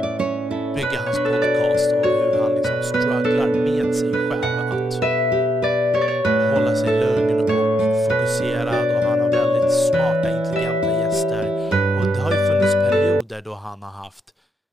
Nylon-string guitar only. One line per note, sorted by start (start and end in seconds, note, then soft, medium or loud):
0.00 0.78 A2 medium
0.00 0.18 C#4 soft
0.00 0.50 E4 medium
0.00 0.18 D5 medium
0.19 0.80 C#4 medium
0.19 0.49 C#5 medium
0.51 0.81 E4 soft
0.51 0.80 A4 medium
0.82 2.60 B2 medium
1.13 1.73 D4 medium
1.43 2.03 F#4 soft
1.74 2.32 D4 medium
2.04 2.63 F#4 medium
2.33 2.63 D4 soft
2.64 4.39 B2 medium
2.94 3.53 B3 soft
3.24 3.82 D4 medium
3.54 4.12 B3 medium
3.83 4.41 D4 medium
4.13 4.42 B3 medium
4.43 6.20 B2 medium
4.72 5.31 G4 medium
5.02 5.61 B4 medium
5.32 5.92 G4 medium
5.62 6.22 B4 medium
5.94 6.23 G4 soft
6.25 7.44 A2 medium
6.56 7.15 D4 medium
6.86 7.46 E4 soft
7.16 7.47 D4 medium
7.47 8.07 A2 medium
7.79 8.09 A3 soft
8.10 9.89 B2 medium
8.40 9.00 D4 medium
8.71 9.31 F#4 soft
9.02 9.61 D4 medium
9.32 9.91 F#4 medium
9.62 9.92 D4 soft
9.93 11.68 E3 medium
10.23 10.81 E4 medium
10.52 11.11 G4 medium
10.83 11.41 E4 medium
11.12 11.70 G4 medium
11.42 11.71 E4 soft
11.71 13.21 G2 medium
12.02 12.59 G3 medium
12.31 12.88 B3 medium
12.60 13.19 G3 medium
12.89 13.21 B3 medium